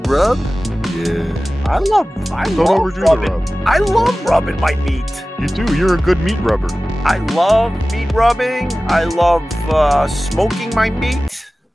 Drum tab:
CC |x---------------|----------------|----------------|----------------|
HH |--x---x---x---x-|--x---x---x---x-|--x---x---x---x-|--x---x---x---x-|
SD |--------o-------|--------o-------|--------o-------|--------o-------|
BD |o---------------|o----------o----|o---------------|o----------o----|

CC |----------------|----------------|----------------|
HH |--x---x---x---x-|--x---x---x---x-|--x---x---x---x-|
SD |--------o-------|--------o-------|--------o-------|
BD |o---------------|o----------o----|o---------------|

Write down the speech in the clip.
rub. Yeah. I love. I Don't love overdo the rub. I love rubbing my meat. You do. You're a good meat rubber. I love meat rubbing. I love uh, smoking my meat.